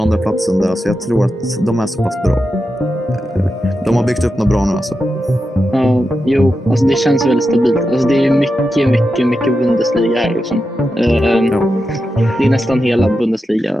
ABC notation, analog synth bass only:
X:1
M:4/4
L:1/8
Q:1/4=109
K:Cm
V:1 name="Analog synth bass" clef=bass
F,, C A, F, C, C, F, B,, | C,, G, E, C, G,, G,, C, F,, | C,, G, E, C, G,, B,, E, G,, | B,, F D B, F, F, B, D, |
B,, F D B, F, F, B, D, | E,, B, G, E, B,, B,, E, G,, |]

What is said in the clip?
andra platsen där, så jag tror att de är så pass bra. Eh, de har byggt upp något bra nu alltså. Ja, jo, alltså det känns väldigt stabilt. Alltså det är mycket, mycket, mycket Bundesliga här. Liksom. Ja. Det är nästan hela Bundesliga,